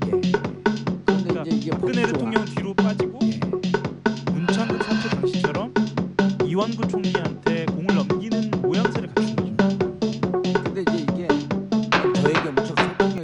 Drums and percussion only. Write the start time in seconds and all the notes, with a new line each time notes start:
0.02 kick, closed hi-hat
0.23 open hi-hat
0.34 cross-stick, closed hi-hat
0.44 kick, closed hi-hat
0.66 cross-stick, open hi-hat
0.76 closed hi-hat
0.87 kick, closed hi-hat
1.08 cross-stick, open hi-hat
1.19 closed hi-hat
1.29 kick, closed hi-hat
1.51 open hi-hat
1.62 closed hi-hat
1.72 kick, closed hi-hat
1.93 open hi-hat
2.04 cross-stick, closed hi-hat
2.14 kick, closed hi-hat
2.36 cross-stick, open hi-hat
2.47 closed hi-hat
2.57 kick, closed hi-hat
2.78 cross-stick, open hi-hat
2.89 closed hi-hat
3.00 kick, closed hi-hat
3.21 open hi-hat
3.32 closed hi-hat
3.42 kick, closed hi-hat
3.63 open hi-hat
3.74 cross-stick, closed hi-hat
3.85 kick, closed hi-hat
4.06 cross-stick, open hi-hat
4.17 closed hi-hat
4.27 kick, closed hi-hat
4.49 cross-stick, open hi-hat
4.59 closed hi-hat
4.70 kick, closed hi-hat
4.81 cross-stick
4.91 open hi-hat
5.02 closed hi-hat
5.12 kick, closed hi-hat
5.34 open hi-hat
5.44 cross-stick, closed hi-hat
5.55 kick, closed hi-hat
5.76 cross-stick, open hi-hat
5.87 closed hi-hat
5.97 kick, closed hi-hat
6.19 cross-stick, open hi-hat
6.29 closed hi-hat
6.40 kick, closed hi-hat
6.61 open hi-hat
6.72 closed hi-hat
6.82 kick, closed hi-hat
7.04 open hi-hat
7.15 cross-stick, closed hi-hat
7.25 kick, closed hi-hat
7.46 cross-stick, open hi-hat
7.57 closed hi-hat
7.68 kick, closed hi-hat
7.89 cross-stick, open hi-hat
8.00 closed hi-hat
8.10 kick, closed hi-hat
8.32 open hi-hat
8.42 closed hi-hat
8.53 kick, closed hi-hat
8.74 open hi-hat
8.85 cross-stick, closed hi-hat
8.95 kick, closed hi-hat
9.17 cross-stick, open hi-hat
9.27 closed hi-hat
9.38 kick, closed hi-hat
9.59 cross-stick, open hi-hat
9.70 closed hi-hat
9.80 kick, closed hi-hat
10.02 open hi-hat
10.13 closed hi-hat
10.23 kick, closed hi-hat
10.44 open hi-hat
10.55 cross-stick, closed hi-hat
10.66 kick, closed hi-hat
10.87 cross-stick, open hi-hat
10.98 closed hi-hat
11.08 kick, closed hi-hat
11.29 cross-stick, open hi-hat
11.40 closed hi-hat
11.51 kick, closed hi-hat
11.72 open hi-hat
11.83 closed hi-hat
11.93 kick, clap, closed hi-hat
12.15 open hi-hat
12.25 cross-stick, closed hi-hat
12.36 kick, clap, closed hi-hat
12.57 cross-stick, open hi-hat
12.68 closed hi-hat
12.78 kick, clap, closed hi-hat
13.00 cross-stick, open hi-hat
13.10 closed hi-hat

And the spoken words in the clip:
거예요. 예. 그런데 그러니까 이제 이게 박근혜 법조와- 대통령은 뒤로 빠지고 예. 문창극 사퇴 당시처럼 이완구 총리한테 공을 넘기는 모양새를 갖춘 거죠. 음. 근데 이제 이게 난 네. 저 얘기가 무척 설득력